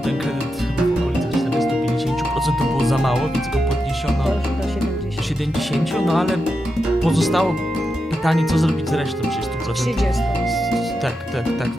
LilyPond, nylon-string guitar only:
\new Staff \with { instrumentName = "Nylon-string guitar" } { \time 4/4 \key aes \major \tempo 4 = 163 <ees g des' g'>8 <g des' g'>4. r4 <ees g des' g'>8 <g des' g'>8 | <ees bes ees' f' bes'>8 <bes ees' f' bes'>4. r4 <bes ees' f' bes'>8 <bes ees' f' bes'>8 | <c f aes c' f'>8 <f aes c' f'>4. r4 <f aes c' f'>8 <f aes c' f'>8 | <des f aes c' f'>8 <f aes c' f'>4. r4 <f aes c' f'>8 <f aes c' f'>8 |
<ees g bes ees' g'>8 <g bes ees' g'>4. r4 <g bes ees' g'>8 <g bes ees' g'>8 | <aes bes ees' aes'>8 <bes ees' aes'>8 <aes bes ees' aes'>8 <bes ees' aes'>8 r8 <bes ees' aes'>8 <aes bes ees' aes'>4 | <c f aes c' g'>8 <aes c' g'>8 <c f aes c' g'>8 <aes c' g'>8 r8 <aes c' g'>8 <c f aes c' g'>4 | <f bes des' f'>8 <bes des' f'>8 <f bes des' f'>8 <bes des' f'>8 r8 <bes des' f'>8 <f bes des' f'>4 | }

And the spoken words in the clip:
ten kredyt chyba w okolicach 40-50%, to było za mało, więc go podniesiono do, do 70. do 70%, no ale pozostało pytanie, co zrobić z resztą 30%. 30. no, Z-. Tak, tak, tak.